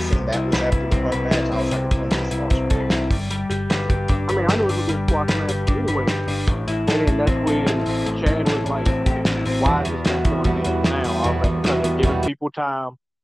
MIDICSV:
0, 0, Header, 1, 5, 480
1, 0, Start_track
1, 0, Tempo, 396825
1, 160, Time_signature, 4, 2, 24, 8
1, 14858, End_track
2, 0, Start_track
2, 0, Title_t, "Clean electric guitar"
2, 0, Program_c, 0, 27
2, 0, Note_on_c, 0, 52, 78
2, 0, Note_on_c, 0, 55, 52
2, 0, Note_on_c, 0, 59, 49
2, 0, Note_on_c, 0, 66, 61
2, 159, Note_on_c, 0, 48, 76
2, 208, Note_off_c, 0, 66, 0
2, 210, Note_off_c, 0, 59, 0
2, 394, Note_on_c, 0, 64, 62
2, 644, Note_on_c, 0, 71, 70
2, 873, Note_off_c, 0, 64, 0
2, 887, Note_on_c, 0, 64, 52
2, 1121, Note_on_c, 0, 60, 62
2, 1353, Note_off_c, 0, 71, 0
2, 1358, Note_on_c, 0, 71, 59
2, 1587, Note_off_c, 0, 64, 0
2, 1602, Note_on_c, 0, 64, 58
2, 1828, Note_off_c, 0, 60, 0
2, 1843, Note_on_c, 0, 60, 57
2, 2070, Note_off_c, 0, 48, 0
2, 2085, Note_on_c, 0, 48, 84
2, 2302, Note_off_c, 0, 64, 0
2, 2317, Note_on_c, 0, 64, 61
2, 2474, Note_off_c, 0, 52, 0
2, 2553, Note_off_c, 0, 71, 0
2, 2558, Note_on_c, 0, 71, 62
2, 2782, Note_off_c, 0, 64, 0
2, 2797, Note_on_c, 0, 64, 56
2, 3027, Note_off_c, 0, 60, 0
2, 3041, Note_on_c, 0, 60, 56
2, 3270, Note_off_c, 0, 71, 0
2, 3275, Note_on_c, 0, 69, 63
2, 3311, Note_off_c, 0, 55, 0
2, 3397, Note_off_c, 0, 69, 0
2, 3397, Note_on_c, 0, 71, 48
2, 3499, Note_off_c, 0, 64, 0
2, 3514, Note_on_c, 0, 64, 58
2, 3756, Note_on_c, 0, 55, 62
2, 3804, Note_off_c, 0, 64, 0
2, 3805, Note_off_c, 0, 71, 0
2, 3808, Note_off_c, 0, 60, 0
2, 3809, Note_off_c, 0, 48, 0
2, 3996, Note_off_c, 0, 55, 0
2, 4001, Note_on_c, 0, 55, 77
2, 4230, Note_on_c, 0, 67, 66
2, 4477, Note_on_c, 0, 71, 59
2, 4710, Note_off_c, 0, 67, 0
2, 4715, Note_on_c, 0, 67, 52
2, 4951, Note_on_c, 0, 62, 65
2, 5180, Note_off_c, 0, 71, 0
2, 5194, Note_on_c, 0, 71, 54
2, 5434, Note_off_c, 0, 67, 0
2, 5439, Note_on_c, 0, 67, 53
2, 5661, Note_off_c, 0, 62, 0
2, 5676, Note_on_c, 0, 62, 50
2, 5910, Note_off_c, 0, 55, 0
2, 5915, Note_on_c, 0, 55, 76
2, 6143, Note_off_c, 0, 67, 0
2, 6148, Note_on_c, 0, 67, 61
2, 6372, Note_off_c, 0, 71, 0
2, 6387, Note_on_c, 0, 71, 61
2, 6626, Note_off_c, 0, 67, 0
2, 6631, Note_on_c, 0, 67, 58
2, 6852, Note_off_c, 0, 62, 0
2, 6866, Note_on_c, 0, 62, 61
2, 7096, Note_off_c, 0, 71, 0
2, 7111, Note_on_c, 0, 71, 64
2, 7346, Note_off_c, 0, 67, 0
2, 7350, Note_on_c, 0, 67, 60
2, 7577, Note_off_c, 0, 62, 0
2, 7591, Note_on_c, 0, 62, 54
2, 7832, Note_on_c, 0, 45, 73
2, 7868, Note_off_c, 0, 55, 0
2, 7882, Note_off_c, 0, 62, 0
2, 7882, Note_off_c, 0, 71, 0
2, 8070, Note_off_c, 0, 67, 0
2, 8075, Note_on_c, 0, 64, 63
2, 8318, Note_on_c, 0, 69, 61
2, 8549, Note_off_c, 0, 64, 0
2, 8553, Note_on_c, 0, 64, 53
2, 8791, Note_on_c, 0, 60, 61
2, 9026, Note_off_c, 0, 69, 0
2, 9040, Note_on_c, 0, 69, 58
2, 9274, Note_off_c, 0, 64, 0
2, 9279, Note_on_c, 0, 64, 58
2, 9503, Note_off_c, 0, 60, 0
2, 9517, Note_on_c, 0, 60, 51
2, 9734, Note_off_c, 0, 45, 0
2, 9749, Note_on_c, 0, 45, 80
2, 9986, Note_off_c, 0, 64, 0
2, 9991, Note_on_c, 0, 64, 65
2, 10206, Note_off_c, 0, 69, 0
2, 10221, Note_on_c, 0, 69, 60
2, 10466, Note_off_c, 0, 64, 0
2, 10471, Note_on_c, 0, 62, 51
2, 10595, Note_off_c, 0, 62, 0
2, 10595, Note_on_c, 0, 64, 49
2, 10702, Note_off_c, 0, 60, 0
2, 10716, Note_on_c, 0, 60, 59
2, 10949, Note_off_c, 0, 69, 0
2, 10963, Note_on_c, 0, 67, 59
2, 11081, Note_off_c, 0, 67, 0
2, 11081, Note_on_c, 0, 69, 49
2, 11195, Note_off_c, 0, 64, 0
2, 11206, Note_on_c, 0, 62, 53
2, 11321, Note_off_c, 0, 62, 0
2, 11321, Note_on_c, 0, 64, 49
2, 11429, Note_off_c, 0, 60, 0
2, 11444, Note_on_c, 0, 60, 58
2, 11672, Note_off_c, 0, 45, 0
2, 11679, Note_on_c, 0, 52, 73
2, 11726, Note_off_c, 0, 64, 0
2, 11726, Note_off_c, 0, 69, 0
2, 11728, Note_off_c, 0, 60, 0
2, 11915, Note_on_c, 0, 59, 57
2, 12162, Note_on_c, 0, 66, 62
2, 12402, Note_off_c, 0, 59, 0
2, 12407, Note_on_c, 0, 59, 50
2, 12640, Note_on_c, 0, 55, 55
2, 12867, Note_off_c, 0, 66, 0
2, 12881, Note_on_c, 0, 66, 53
2, 13124, Note_off_c, 0, 59, 0
2, 13129, Note_on_c, 0, 59, 60
2, 13362, Note_off_c, 0, 55, 0
2, 13366, Note_on_c, 0, 55, 52
2, 13587, Note_off_c, 0, 52, 0
2, 13592, Note_on_c, 0, 52, 77
2, 13835, Note_off_c, 0, 59, 0
2, 13840, Note_on_c, 0, 59, 58
2, 14061, Note_off_c, 0, 66, 0
2, 14076, Note_on_c, 0, 66, 64
2, 14309, Note_off_c, 0, 59, 0
2, 14314, Note_on_c, 0, 59, 56
2, 14551, Note_off_c, 0, 55, 0
2, 14556, Note_on_c, 0, 55, 61
2, 14780, Note_off_c, 0, 66, 0
2, 14794, Note_on_c, 0, 66, 63
2, 14858, Note_off_c, 0, 52, 0
2, 14858, Note_off_c, 0, 55, 0
2, 14858, Note_off_c, 0, 59, 0
2, 14858, Note_off_c, 0, 66, 0
2, 14858, End_track
3, 0, Start_track
3, 0, Title_t, "Steel-string acoustic guitar"
3, 0, Program_c, 1, 25
3, 11670, Note_on_c, 1, 40, 63
3, 11683, Note_on_c, 1, 47, 86
3, 11689, Note_on_c, 1, 55, 86
3, 11691, Note_on_c, 1, 52, 72
3, 11698, Note_on_c, 1, 66, 88
3, 11700, Note_on_c, 1, 64, 79
3, 11884, Note_off_c, 1, 66, 0
3, 11898, Note_on_c, 1, 66, 49
3, 11900, Note_off_c, 1, 64, 0
3, 11913, Note_off_c, 1, 40, 0
3, 11913, Note_off_c, 1, 55, 0
3, 11914, Note_on_c, 1, 64, 49
3, 11920, Note_off_c, 1, 47, 0
3, 11924, Note_off_c, 1, 52, 0
3, 11927, Note_on_c, 1, 55, 47
3, 11938, Note_on_c, 1, 52, 45
3, 12126, Note_off_c, 1, 52, 0
3, 12140, Note_on_c, 1, 52, 51
3, 12147, Note_off_c, 1, 66, 0
3, 12152, Note_off_c, 1, 55, 0
3, 12155, Note_off_c, 1, 64, 0
3, 12167, Note_on_c, 1, 55, 59
3, 12174, Note_on_c, 1, 64, 65
3, 12190, Note_on_c, 1, 66, 68
3, 12372, Note_off_c, 1, 66, 0
3, 12384, Note_off_c, 1, 64, 0
3, 12386, Note_on_c, 1, 66, 56
3, 12388, Note_off_c, 1, 52, 0
3, 12396, Note_off_c, 1, 55, 0
3, 12398, Note_on_c, 1, 64, 51
3, 12410, Note_on_c, 1, 55, 46
3, 12427, Note_on_c, 1, 52, 39
3, 12630, Note_off_c, 1, 55, 0
3, 12630, Note_on_c, 1, 40, 82
3, 12631, Note_off_c, 1, 66, 0
3, 12635, Note_off_c, 1, 52, 0
3, 12637, Note_off_c, 1, 64, 0
3, 12639, Note_on_c, 1, 47, 69
3, 12645, Note_on_c, 1, 55, 75
3, 12650, Note_on_c, 1, 52, 85
3, 12654, Note_on_c, 1, 64, 90
3, 12658, Note_on_c, 1, 66, 91
3, 13092, Note_off_c, 1, 52, 0
3, 13097, Note_on_c, 1, 52, 60
3, 13101, Note_off_c, 1, 55, 0
3, 13106, Note_on_c, 1, 55, 53
3, 13113, Note_off_c, 1, 40, 0
3, 13118, Note_off_c, 1, 47, 0
3, 13118, Note_off_c, 1, 64, 0
3, 13123, Note_on_c, 1, 64, 64
3, 13127, Note_off_c, 1, 66, 0
3, 13142, Note_on_c, 1, 66, 66
3, 13601, Note_on_c, 1, 40, 74
3, 13604, Note_off_c, 1, 52, 0
3, 13609, Note_off_c, 1, 66, 0
3, 13609, Note_on_c, 1, 47, 81
3, 13609, Note_on_c, 1, 52, 75
3, 13614, Note_off_c, 1, 55, 0
3, 13617, Note_off_c, 1, 64, 0
3, 13619, Note_on_c, 1, 55, 79
3, 13622, Note_on_c, 1, 64, 81
3, 13631, Note_on_c, 1, 66, 88
3, 13823, Note_off_c, 1, 66, 0
3, 13837, Note_on_c, 1, 66, 53
3, 13839, Note_off_c, 1, 40, 0
3, 13843, Note_off_c, 1, 47, 0
3, 13843, Note_off_c, 1, 52, 0
3, 13843, Note_off_c, 1, 64, 0
3, 13848, Note_off_c, 1, 55, 0
3, 13857, Note_on_c, 1, 64, 51
3, 13869, Note_on_c, 1, 55, 50
3, 13877, Note_on_c, 1, 52, 47
3, 14048, Note_off_c, 1, 52, 0
3, 14063, Note_on_c, 1, 52, 59
3, 14066, Note_off_c, 1, 55, 0
3, 14077, Note_off_c, 1, 66, 0
3, 14081, Note_on_c, 1, 55, 51
3, 14083, Note_off_c, 1, 64, 0
3, 14098, Note_on_c, 1, 64, 65
3, 14103, Note_on_c, 1, 66, 63
3, 14292, Note_off_c, 1, 66, 0
3, 14306, Note_on_c, 1, 66, 48
3, 14307, Note_off_c, 1, 64, 0
3, 14310, Note_off_c, 1, 52, 0
3, 14319, Note_off_c, 1, 55, 0
3, 14321, Note_on_c, 1, 64, 46
3, 14334, Note_on_c, 1, 55, 43
3, 14341, Note_on_c, 1, 52, 45
3, 14543, Note_on_c, 1, 40, 80
3, 14546, Note_off_c, 1, 52, 0
3, 14549, Note_off_c, 1, 55, 0
3, 14552, Note_off_c, 1, 64, 0
3, 14552, Note_off_c, 1, 66, 0
3, 14559, Note_on_c, 1, 47, 78
3, 14560, Note_on_c, 1, 52, 73
3, 14564, Note_on_c, 1, 55, 88
3, 14566, Note_on_c, 1, 64, 82
3, 14578, Note_on_c, 1, 66, 83
3, 14858, Note_off_c, 1, 40, 0
3, 14858, Note_off_c, 1, 47, 0
3, 14858, Note_off_c, 1, 52, 0
3, 14858, Note_off_c, 1, 55, 0
3, 14858, Note_off_c, 1, 64, 0
3, 14858, Note_off_c, 1, 66, 0
3, 14858, End_track
4, 0, Start_track
4, 0, Title_t, "Picked electric bass"
4, 0, Program_c, 2, 34
4, 158, Note_on_c, 2, 36, 88
4, 355, Note_off_c, 2, 36, 0
4, 410, Note_on_c, 2, 36, 94
4, 602, Note_off_c, 2, 36, 0
4, 652, Note_on_c, 2, 36, 99
4, 843, Note_off_c, 2, 36, 0
4, 879, Note_on_c, 2, 36, 89
4, 1076, Note_off_c, 2, 36, 0
4, 1116, Note_on_c, 2, 36, 90
4, 1314, Note_off_c, 2, 36, 0
4, 1382, Note_on_c, 2, 36, 85
4, 1569, Note_off_c, 2, 36, 0
4, 1606, Note_on_c, 2, 36, 93
4, 1800, Note_off_c, 2, 36, 0
4, 1843, Note_on_c, 2, 36, 86
4, 2038, Note_off_c, 2, 36, 0
4, 2076, Note_on_c, 2, 36, 96
4, 2274, Note_off_c, 2, 36, 0
4, 2317, Note_on_c, 2, 36, 91
4, 2514, Note_off_c, 2, 36, 0
4, 2556, Note_on_c, 2, 36, 94
4, 2754, Note_off_c, 2, 36, 0
4, 2802, Note_on_c, 2, 36, 82
4, 2997, Note_off_c, 2, 36, 0
4, 3043, Note_on_c, 2, 36, 101
4, 3238, Note_off_c, 2, 36, 0
4, 3284, Note_on_c, 2, 36, 86
4, 3478, Note_off_c, 2, 36, 0
4, 3526, Note_on_c, 2, 36, 90
4, 3719, Note_off_c, 2, 36, 0
4, 3761, Note_on_c, 2, 31, 91
4, 4153, Note_off_c, 2, 31, 0
4, 4237, Note_on_c, 2, 31, 87
4, 4434, Note_off_c, 2, 31, 0
4, 4476, Note_on_c, 2, 31, 83
4, 4674, Note_off_c, 2, 31, 0
4, 4720, Note_on_c, 2, 31, 91
4, 4916, Note_off_c, 2, 31, 0
4, 4956, Note_on_c, 2, 31, 107
4, 5154, Note_off_c, 2, 31, 0
4, 5202, Note_on_c, 2, 31, 85
4, 5397, Note_off_c, 2, 31, 0
4, 5435, Note_on_c, 2, 31, 97
4, 5633, Note_off_c, 2, 31, 0
4, 5671, Note_on_c, 2, 31, 91
4, 5871, Note_off_c, 2, 31, 0
4, 5912, Note_on_c, 2, 31, 92
4, 6111, Note_off_c, 2, 31, 0
4, 6158, Note_on_c, 2, 31, 88
4, 6355, Note_off_c, 2, 31, 0
4, 6391, Note_on_c, 2, 31, 94
4, 6590, Note_off_c, 2, 31, 0
4, 6639, Note_on_c, 2, 31, 79
4, 6835, Note_off_c, 2, 31, 0
4, 6872, Note_on_c, 2, 31, 92
4, 7071, Note_off_c, 2, 31, 0
4, 7114, Note_on_c, 2, 31, 91
4, 7312, Note_off_c, 2, 31, 0
4, 7349, Note_on_c, 2, 31, 88
4, 7549, Note_off_c, 2, 31, 0
4, 7589, Note_on_c, 2, 31, 90
4, 7789, Note_off_c, 2, 31, 0
4, 7842, Note_on_c, 2, 33, 95
4, 8037, Note_off_c, 2, 33, 0
4, 8081, Note_on_c, 2, 33, 83
4, 8276, Note_off_c, 2, 33, 0
4, 8316, Note_on_c, 2, 33, 97
4, 8513, Note_off_c, 2, 33, 0
4, 8557, Note_on_c, 2, 33, 91
4, 8754, Note_off_c, 2, 33, 0
4, 8803, Note_on_c, 2, 33, 94
4, 8997, Note_off_c, 2, 33, 0
4, 9043, Note_on_c, 2, 33, 80
4, 9237, Note_off_c, 2, 33, 0
4, 9277, Note_on_c, 2, 33, 97
4, 9474, Note_off_c, 2, 33, 0
4, 9516, Note_on_c, 2, 33, 103
4, 9713, Note_off_c, 2, 33, 0
4, 9755, Note_on_c, 2, 33, 82
4, 9952, Note_off_c, 2, 33, 0
4, 10005, Note_on_c, 2, 33, 89
4, 10198, Note_off_c, 2, 33, 0
4, 10238, Note_on_c, 2, 33, 87
4, 10434, Note_off_c, 2, 33, 0
4, 10475, Note_on_c, 2, 33, 89
4, 10672, Note_off_c, 2, 33, 0
4, 10727, Note_on_c, 2, 33, 93
4, 10919, Note_off_c, 2, 33, 0
4, 10966, Note_on_c, 2, 33, 84
4, 11159, Note_off_c, 2, 33, 0
4, 11209, Note_on_c, 2, 33, 90
4, 11400, Note_off_c, 2, 33, 0
4, 11438, Note_on_c, 2, 33, 99
4, 11634, Note_off_c, 2, 33, 0
4, 11681, Note_on_c, 2, 40, 73
4, 11876, Note_off_c, 2, 40, 0
4, 11929, Note_on_c, 2, 40, 94
4, 12121, Note_off_c, 2, 40, 0
4, 12172, Note_on_c, 2, 40, 98
4, 12362, Note_off_c, 2, 40, 0
4, 12400, Note_on_c, 2, 40, 85
4, 12595, Note_off_c, 2, 40, 0
4, 12644, Note_on_c, 2, 40, 91
4, 12838, Note_off_c, 2, 40, 0
4, 12889, Note_on_c, 2, 40, 93
4, 13081, Note_off_c, 2, 40, 0
4, 13122, Note_on_c, 2, 40, 93
4, 13317, Note_off_c, 2, 40, 0
4, 13368, Note_on_c, 2, 40, 97
4, 13560, Note_off_c, 2, 40, 0
4, 13603, Note_on_c, 2, 40, 96
4, 13797, Note_off_c, 2, 40, 0
4, 13842, Note_on_c, 2, 40, 92
4, 14037, Note_off_c, 2, 40, 0
4, 14079, Note_on_c, 2, 40, 87
4, 14275, Note_off_c, 2, 40, 0
4, 14321, Note_on_c, 2, 40, 84
4, 14516, Note_off_c, 2, 40, 0
4, 14559, Note_on_c, 2, 40, 97
4, 14755, Note_off_c, 2, 40, 0
4, 14796, Note_on_c, 2, 40, 95
4, 14858, Note_off_c, 2, 40, 0
4, 14858, End_track
5, 0, Start_track
5, 0, Title_t, "Drums"
5, 155, Note_on_c, 9, 42, 82
5, 156, Note_on_c, 9, 36, 94
5, 276, Note_off_c, 9, 42, 0
5, 277, Note_off_c, 9, 36, 0
5, 393, Note_on_c, 9, 42, 79
5, 514, Note_off_c, 9, 42, 0
5, 629, Note_on_c, 9, 42, 72
5, 641, Note_on_c, 9, 38, 98
5, 750, Note_off_c, 9, 42, 0
5, 762, Note_off_c, 9, 38, 0
5, 869, Note_on_c, 9, 42, 62
5, 877, Note_on_c, 9, 36, 73
5, 990, Note_off_c, 9, 42, 0
5, 998, Note_off_c, 9, 36, 0
5, 1108, Note_on_c, 9, 42, 76
5, 1117, Note_on_c, 9, 36, 74
5, 1229, Note_off_c, 9, 42, 0
5, 1238, Note_off_c, 9, 36, 0
5, 1355, Note_on_c, 9, 42, 56
5, 1476, Note_off_c, 9, 42, 0
5, 1589, Note_on_c, 9, 38, 108
5, 1595, Note_on_c, 9, 42, 84
5, 1710, Note_off_c, 9, 38, 0
5, 1716, Note_off_c, 9, 42, 0
5, 1834, Note_on_c, 9, 46, 71
5, 1955, Note_off_c, 9, 46, 0
5, 2072, Note_on_c, 9, 42, 81
5, 2193, Note_off_c, 9, 42, 0
5, 2311, Note_on_c, 9, 42, 81
5, 2315, Note_on_c, 9, 36, 79
5, 2432, Note_off_c, 9, 42, 0
5, 2436, Note_off_c, 9, 36, 0
5, 2549, Note_on_c, 9, 42, 69
5, 2561, Note_on_c, 9, 38, 109
5, 2670, Note_off_c, 9, 42, 0
5, 2682, Note_off_c, 9, 38, 0
5, 2797, Note_on_c, 9, 42, 65
5, 2918, Note_off_c, 9, 42, 0
5, 3030, Note_on_c, 9, 42, 72
5, 3039, Note_on_c, 9, 36, 79
5, 3151, Note_off_c, 9, 42, 0
5, 3160, Note_off_c, 9, 36, 0
5, 3270, Note_on_c, 9, 42, 65
5, 3280, Note_on_c, 9, 36, 83
5, 3391, Note_off_c, 9, 42, 0
5, 3401, Note_off_c, 9, 36, 0
5, 3512, Note_on_c, 9, 38, 115
5, 3518, Note_on_c, 9, 42, 85
5, 3633, Note_off_c, 9, 38, 0
5, 3639, Note_off_c, 9, 42, 0
5, 3760, Note_on_c, 9, 36, 88
5, 3762, Note_on_c, 9, 46, 68
5, 3881, Note_off_c, 9, 36, 0
5, 3883, Note_off_c, 9, 46, 0
5, 4001, Note_on_c, 9, 42, 90
5, 4122, Note_off_c, 9, 42, 0
5, 4241, Note_on_c, 9, 42, 72
5, 4362, Note_off_c, 9, 42, 0
5, 4475, Note_on_c, 9, 42, 62
5, 4487, Note_on_c, 9, 38, 102
5, 4596, Note_off_c, 9, 42, 0
5, 4608, Note_off_c, 9, 38, 0
5, 4715, Note_on_c, 9, 42, 62
5, 4716, Note_on_c, 9, 36, 87
5, 4836, Note_off_c, 9, 42, 0
5, 4837, Note_off_c, 9, 36, 0
5, 4940, Note_on_c, 9, 42, 75
5, 4955, Note_on_c, 9, 36, 74
5, 5061, Note_off_c, 9, 42, 0
5, 5075, Note_off_c, 9, 36, 0
5, 5186, Note_on_c, 9, 42, 61
5, 5307, Note_off_c, 9, 42, 0
5, 5427, Note_on_c, 9, 38, 115
5, 5433, Note_on_c, 9, 42, 83
5, 5548, Note_off_c, 9, 38, 0
5, 5554, Note_off_c, 9, 42, 0
5, 5672, Note_on_c, 9, 46, 68
5, 5793, Note_off_c, 9, 46, 0
5, 5912, Note_on_c, 9, 42, 78
5, 6033, Note_off_c, 9, 42, 0
5, 6148, Note_on_c, 9, 42, 69
5, 6151, Note_on_c, 9, 36, 76
5, 6269, Note_off_c, 9, 42, 0
5, 6272, Note_off_c, 9, 36, 0
5, 6389, Note_on_c, 9, 42, 72
5, 6401, Note_on_c, 9, 38, 101
5, 6510, Note_off_c, 9, 42, 0
5, 6522, Note_off_c, 9, 38, 0
5, 6635, Note_on_c, 9, 42, 69
5, 6756, Note_off_c, 9, 42, 0
5, 6857, Note_on_c, 9, 42, 66
5, 6874, Note_on_c, 9, 36, 82
5, 6978, Note_off_c, 9, 42, 0
5, 6995, Note_off_c, 9, 36, 0
5, 7107, Note_on_c, 9, 42, 63
5, 7227, Note_off_c, 9, 42, 0
5, 7347, Note_on_c, 9, 38, 120
5, 7353, Note_on_c, 9, 42, 81
5, 7468, Note_off_c, 9, 38, 0
5, 7474, Note_off_c, 9, 42, 0
5, 7593, Note_on_c, 9, 46, 73
5, 7714, Note_off_c, 9, 46, 0
5, 7835, Note_on_c, 9, 36, 96
5, 7836, Note_on_c, 9, 42, 82
5, 7956, Note_off_c, 9, 36, 0
5, 7957, Note_off_c, 9, 42, 0
5, 8078, Note_on_c, 9, 42, 81
5, 8199, Note_off_c, 9, 42, 0
5, 8316, Note_on_c, 9, 42, 64
5, 8328, Note_on_c, 9, 38, 105
5, 8437, Note_off_c, 9, 42, 0
5, 8449, Note_off_c, 9, 38, 0
5, 8557, Note_on_c, 9, 42, 66
5, 8559, Note_on_c, 9, 36, 85
5, 8678, Note_off_c, 9, 42, 0
5, 8680, Note_off_c, 9, 36, 0
5, 8796, Note_on_c, 9, 42, 75
5, 8802, Note_on_c, 9, 36, 79
5, 8917, Note_off_c, 9, 42, 0
5, 8923, Note_off_c, 9, 36, 0
5, 9037, Note_on_c, 9, 42, 64
5, 9158, Note_off_c, 9, 42, 0
5, 9274, Note_on_c, 9, 38, 114
5, 9280, Note_on_c, 9, 42, 83
5, 9395, Note_off_c, 9, 38, 0
5, 9401, Note_off_c, 9, 42, 0
5, 9507, Note_on_c, 9, 46, 75
5, 9628, Note_off_c, 9, 46, 0
5, 9756, Note_on_c, 9, 42, 76
5, 9877, Note_off_c, 9, 42, 0
5, 9997, Note_on_c, 9, 36, 77
5, 10000, Note_on_c, 9, 42, 73
5, 10117, Note_off_c, 9, 36, 0
5, 10120, Note_off_c, 9, 42, 0
5, 10234, Note_on_c, 9, 42, 68
5, 10246, Note_on_c, 9, 38, 99
5, 10355, Note_off_c, 9, 42, 0
5, 10367, Note_off_c, 9, 38, 0
5, 10473, Note_on_c, 9, 42, 65
5, 10594, Note_off_c, 9, 42, 0
5, 10710, Note_on_c, 9, 42, 72
5, 10721, Note_on_c, 9, 36, 78
5, 10831, Note_off_c, 9, 42, 0
5, 10842, Note_off_c, 9, 36, 0
5, 10960, Note_on_c, 9, 42, 67
5, 10964, Note_on_c, 9, 36, 83
5, 11081, Note_off_c, 9, 42, 0
5, 11085, Note_off_c, 9, 36, 0
5, 11189, Note_on_c, 9, 38, 113
5, 11195, Note_on_c, 9, 42, 77
5, 11310, Note_off_c, 9, 38, 0
5, 11316, Note_off_c, 9, 42, 0
5, 11433, Note_on_c, 9, 46, 73
5, 11554, Note_off_c, 9, 46, 0
5, 11680, Note_on_c, 9, 42, 79
5, 11681, Note_on_c, 9, 36, 92
5, 11801, Note_off_c, 9, 42, 0
5, 11802, Note_off_c, 9, 36, 0
5, 11912, Note_on_c, 9, 42, 80
5, 12033, Note_off_c, 9, 42, 0
5, 12152, Note_on_c, 9, 42, 74
5, 12164, Note_on_c, 9, 38, 88
5, 12273, Note_off_c, 9, 42, 0
5, 12285, Note_off_c, 9, 38, 0
5, 12395, Note_on_c, 9, 42, 68
5, 12400, Note_on_c, 9, 36, 91
5, 12516, Note_off_c, 9, 42, 0
5, 12521, Note_off_c, 9, 36, 0
5, 12630, Note_on_c, 9, 42, 70
5, 12641, Note_on_c, 9, 36, 80
5, 12751, Note_off_c, 9, 42, 0
5, 12762, Note_off_c, 9, 36, 0
5, 12874, Note_on_c, 9, 42, 61
5, 12995, Note_off_c, 9, 42, 0
5, 13116, Note_on_c, 9, 38, 113
5, 13122, Note_on_c, 9, 42, 77
5, 13237, Note_off_c, 9, 38, 0
5, 13243, Note_off_c, 9, 42, 0
5, 13355, Note_on_c, 9, 46, 70
5, 13476, Note_off_c, 9, 46, 0
5, 13597, Note_on_c, 9, 42, 79
5, 13718, Note_off_c, 9, 42, 0
5, 13837, Note_on_c, 9, 36, 76
5, 13838, Note_on_c, 9, 42, 74
5, 13958, Note_off_c, 9, 36, 0
5, 13959, Note_off_c, 9, 42, 0
5, 14079, Note_on_c, 9, 42, 68
5, 14091, Note_on_c, 9, 38, 94
5, 14200, Note_off_c, 9, 42, 0
5, 14212, Note_off_c, 9, 38, 0
5, 14322, Note_on_c, 9, 42, 69
5, 14443, Note_off_c, 9, 42, 0
5, 14551, Note_on_c, 9, 42, 79
5, 14558, Note_on_c, 9, 36, 72
5, 14672, Note_off_c, 9, 42, 0
5, 14679, Note_off_c, 9, 36, 0
5, 14791, Note_on_c, 9, 42, 59
5, 14858, Note_off_c, 9, 42, 0
5, 14858, End_track
0, 0, End_of_file